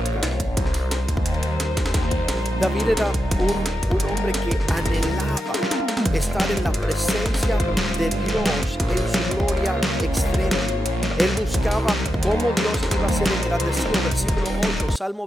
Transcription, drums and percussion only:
0.06 closed hi-hat, ride
0.23 snare, closed hi-hat, ride
0.31 snare
0.40 kick, closed hi-hat, ride
0.57 kick, closed hi-hat, ride
0.66 snare
0.74 closed hi-hat, open hi-hat
0.91 snare, closed hi-hat, ride
1.08 kick, closed hi-hat, ride
1.17 kick
1.26 closed hi-hat, ride
1.34 ride
1.43 closed hi-hat, ride
1.60 snare, closed hi-hat, ride
1.77 kick, snare, closed hi-hat, ride
1.86 snare, ride
1.94 kick, snare, closed hi-hat, ride
2.03 snare
2.11 kick, closed hi-hat, ride
2.28 snare, closed hi-hat, ride
2.37 snare
2.46 closed hi-hat, ride
2.63 closed hi-hat, ride
2.80 closed hi-hat, ride
2.97 snare, closed hi-hat, ride
3.06 snare
3.14 kick, closed hi-hat, ride
3.31 kick, closed hi-hat, ride
3.40 snare
3.49 closed hi-hat, open hi-hat
3.66 snare, closed hi-hat, ride
3.83 kick, closed hi-hat, ride
3.91 kick
4.00 closed hi-hat, ride
4.09 ride
4.17 closed hi-hat, ride
4.34 snare, closed hi-hat, ride
4.51 kick, closed hi-hat, ride
4.60 snare
4.68 kick, closed hi-hat, open hi-hat
4.77 ride
4.86 kick, snare, closed hi-hat
4.94 open hi-hat
5.03 snare, closed hi-hat, ride
5.11 snare
5.20 closed hi-hat, ride
5.28 ride
5.37 closed hi-hat, ride
5.46 snare
5.54 snare, closed hi-hat, high tom, ride
5.63 snare
5.71 snare, closed hi-hat, mid tom, ride
5.80 mid tom
5.88 snare, closed hi-hat, ride
5.97 snare, mid tom, ride
6.06 kick, closed hi-hat, ride
6.14 snare
6.23 closed hi-hat, open hi-hat
6.31 cross-stick
6.40 snare, closed hi-hat, ride
6.57 kick, cross-stick, closed hi-hat, ride
6.66 kick
6.74 closed hi-hat, ride
6.83 cross-stick, ride
6.91 closed hi-hat, ride
7.08 snare, closed hi-hat, ride
7.26 kick, snare, closed hi-hat, ride
7.34 snare, ride
7.43 kick, snare, closed hi-hat, ride
7.51 snare
7.60 kick, closed hi-hat, ride
7.68 cross-stick
7.77 snare, closed hi-hat, ride
7.86 snare
7.94 closed hi-hat, ride
8.11 closed hi-hat, ride
8.28 snare, closed hi-hat, ride
8.37 cross-stick
8.46 snare, closed hi-hat, ride
8.54 snare
8.63 kick, closed hi-hat, ride
8.80 kick, closed hi-hat, ride
8.89 snare
8.97 closed hi-hat, open hi-hat
9.06 cross-stick
9.14 snare, closed hi-hat, ride
9.31 kick, cross-stick, closed hi-hat, ride
9.40 kick
9.48 closed hi-hat, ride
9.57 cross-stick, ride
9.66 closed hi-hat, ride
9.83 snare, closed hi-hat, ride
10.00 kick, closed hi-hat, ride
10.17 kick, closed hi-hat, ride
10.26 snare
10.34 kick, closed hi-hat, ride
10.43 cross-stick
10.51 snare, closed hi-hat, ride
10.60 snare
10.68 closed hi-hat, ride
10.86 closed hi-hat, ride
11.03 snare, closed hi-hat, ride
11.11 cross-stick
11.20 snare, closed hi-hat, ride
11.28 snare
11.37 kick, closed hi-hat, ride
11.54 kick, closed hi-hat, ride
11.63 snare
11.71 closed hi-hat, open hi-hat
11.80 cross-stick
11.88 snare, closed hi-hat, ride
12.06 kick, cross-stick, closed hi-hat, ride
12.14 kick
12.23 closed hi-hat, ride
12.31 cross-stick, ride
12.40 closed hi-hat, ride
12.57 snare, closed hi-hat, ride
12.74 kick, snare, closed hi-hat, ride
12.83 snare, ride
12.91 kick, snare, closed hi-hat, ride
13.00 snare
13.08 kick, closed hi-hat, ride
13.17 cross-stick
13.26 snare, closed hi-hat, ride
13.34 snare
13.43 closed hi-hat, ride
13.60 closed hi-hat, ride
13.77 snare, closed hi-hat, ride
13.86 cross-stick
13.94 snare, closed hi-hat, ride
14.03 snare
14.11 kick, closed hi-hat, ride
14.28 kick, closed hi-hat, ride
14.37 snare
14.46 closed hi-hat, open hi-hat
14.54 cross-stick
14.63 snare, closed hi-hat, ride
14.80 kick, cross-stick, closed hi-hat, ride
14.89 kick

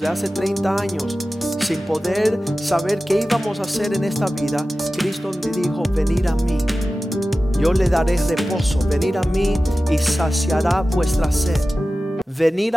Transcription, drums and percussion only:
0.05 closed hi-hat
0.26 closed hi-hat
0.36 closed hi-hat
0.46 closed hi-hat
0.56 closed hi-hat
0.78 closed hi-hat
0.89 closed hi-hat
1.00 closed hi-hat
1.10 closed hi-hat
1.20 closed hi-hat
1.32 closed hi-hat
1.41 closed hi-hat, open hi-hat
1.52 closed hi-hat
1.62 snare, clap, closed hi-hat
1.74 closed hi-hat
1.95 closed hi-hat
2.05 closed hi-hat
2.15 closed hi-hat
2.25 closed hi-hat
2.47 closed hi-hat
2.58 closed hi-hat
2.68 closed hi-hat
2.79 closed hi-hat
2.89 closed hi-hat
3.01 closed hi-hat
3.10 closed hi-hat
3.21 closed hi-hat
3.31 snare, clap, closed hi-hat
3.43 closed hi-hat
3.64 closed hi-hat
3.74 closed hi-hat
3.84 closed hi-hat
3.94 closed hi-hat
4.16 closed hi-hat
4.27 closed hi-hat
4.38 closed hi-hat
4.48 closed hi-hat
4.58 closed hi-hat
4.70 closed hi-hat
4.79 closed hi-hat, open hi-hat
4.86 closed hi-hat
4.93 closed hi-hat
5.00 snare, clap, closed hi-hat
5.12 closed hi-hat
5.33 closed hi-hat
5.43 closed hi-hat
5.53 closed hi-hat
5.64 closed hi-hat
5.85 kick, closed hi-hat
5.96 closed hi-hat
6.07 closed hi-hat
6.17 kick, closed hi-hat
6.27 closed hi-hat
6.39 closed hi-hat
6.48 closed hi-hat
6.60 closed hi-hat
6.69 snare, clap, closed hi-hat
6.81 closed hi-hat
7.02 closed hi-hat
7.12 closed hi-hat
7.22 closed hi-hat
7.33 kick, closed hi-hat
7.54 closed hi-hat
7.65 closed hi-hat
7.76 closed hi-hat
7.86 kick, closed hi-hat
7.96 closed hi-hat
8.08 closed hi-hat
8.17 closed hi-hat, open hi-hat
8.29 closed hi-hat
8.38 snare, clap, closed hi-hat
8.50 closed hi-hat
8.60 kick
8.71 kick, closed hi-hat
8.81 closed hi-hat
8.91 closed hi-hat
9.02 closed hi-hat
9.23 kick, closed hi-hat
9.34 closed hi-hat
9.45 closed hi-hat
9.55 kick, closed hi-hat
9.65 closed hi-hat
9.77 closed hi-hat
9.86 closed hi-hat
9.98 closed hi-hat
10.07 snare, clap, closed hi-hat
10.19 closed hi-hat
10.40 closed hi-hat
10.50 closed hi-hat
10.60 closed hi-hat
10.71 kick, closed hi-hat
10.92 closed hi-hat
11.03 closed hi-hat
11.14 closed hi-hat
11.24 kick, closed hi-hat
11.34 closed hi-hat
11.46 closed hi-hat
11.55 kick, closed hi-hat, open hi-hat
11.62 closed hi-hat
11.69 closed hi-hat

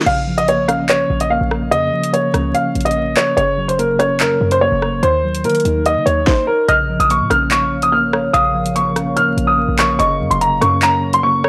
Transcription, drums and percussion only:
0.06 crash
0.38 closed hi-hat
0.48 closed hi-hat
0.69 cross-stick, closed hi-hat
0.89 clap, closed hi-hat
1.20 closed hi-hat
1.51 cross-stick
1.72 closed hi-hat
2.04 closed hi-hat
2.14 closed hi-hat
2.34 cross-stick, closed hi-hat
2.55 closed hi-hat
2.75 closed hi-hat
2.81 closed hi-hat
2.86 closed hi-hat
2.91 closed hi-hat
3.17 cross-stick, clap, closed hi-hat
3.37 closed hi-hat
3.69 closed hi-hat
3.79 closed hi-hat
4.00 cross-stick, closed hi-hat
4.20 clap, closed hi-hat
4.51 closed hi-hat
4.82 cross-stick
5.03 closed hi-hat
5.35 closed hi-hat
5.44 closed hi-hat
5.50 closed hi-hat
5.55 closed hi-hat
5.60 closed hi-hat
5.65 closed hi-hat
5.86 closed hi-hat
6.07 closed hi-hat
6.27 kick, snare
6.69 closed hi-hat
7.00 closed hi-hat
7.10 closed hi-hat
7.31 cross-stick, closed hi-hat
7.51 clap, closed hi-hat
7.82 closed hi-hat
8.13 cross-stick
8.34 closed hi-hat
8.66 closed hi-hat
8.76 closed hi-hat
8.96 cross-stick, closed hi-hat
9.17 closed hi-hat
9.38 closed hi-hat
9.79 cross-stick, clap, closed hi-hat
9.99 closed hi-hat
10.31 closed hi-hat
10.41 closed hi-hat
10.62 cross-stick, closed hi-hat
10.82 clap, closed hi-hat
11.13 closed hi-hat
11.44 cross-stick

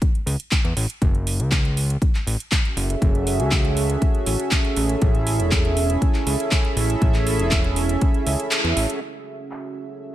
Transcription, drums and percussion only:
0.02 kick, closed hi-hat
0.15 closed hi-hat
0.27 open hi-hat
0.40 closed hi-hat
0.51 kick, clap, closed hi-hat
0.65 closed hi-hat
0.77 open hi-hat
0.90 closed hi-hat
1.02 kick, closed hi-hat
1.15 closed hi-hat
1.27 open hi-hat
1.40 closed hi-hat
1.52 kick, clap, closed hi-hat
1.65 closed hi-hat
1.77 open hi-hat
1.90 closed hi-hat
2.02 kick, closed hi-hat
2.15 clap, closed hi-hat
2.27 open hi-hat
2.40 closed hi-hat
2.52 kick, clap, closed hi-hat
2.65 closed hi-hat
2.77 open hi-hat
2.90 closed hi-hat
3.02 kick, closed hi-hat
3.15 closed hi-hat
3.27 open hi-hat
3.40 closed hi-hat
3.51 kick, clap, closed hi-hat
3.65 closed hi-hat
3.77 open hi-hat
3.90 closed hi-hat
4.02 kick, closed hi-hat
4.15 closed hi-hat
4.26 open hi-hat
4.40 closed hi-hat
4.51 kick, clap, closed hi-hat
4.65 closed hi-hat
4.76 open hi-hat
4.89 closed hi-hat
5.02 kick, closed hi-hat
5.15 closed hi-hat
5.27 open hi-hat
5.40 closed hi-hat
5.51 kick, clap, closed hi-hat
5.65 closed hi-hat
5.77 open hi-hat
5.90 closed hi-hat
6.02 kick, closed hi-hat
6.14 clap, closed hi-hat
6.27 open hi-hat
6.40 closed hi-hat
6.51 kick, clap, closed hi-hat
6.65 closed hi-hat
6.77 open hi-hat
6.90 closed hi-hat
7.02 kick, closed hi-hat
7.14 clap, closed hi-hat
7.27 open hi-hat
7.39 closed hi-hat
7.51 kick, clap, closed hi-hat
7.64 closed hi-hat
7.76 open hi-hat
7.89 closed hi-hat
8.01 kick, closed hi-hat
8.14 closed hi-hat
8.27 open hi-hat
8.40 closed hi-hat
8.51 clap, closed hi-hat
8.65 closed hi-hat
8.77 open hi-hat
8.90 closed hi-hat
9.51 clap

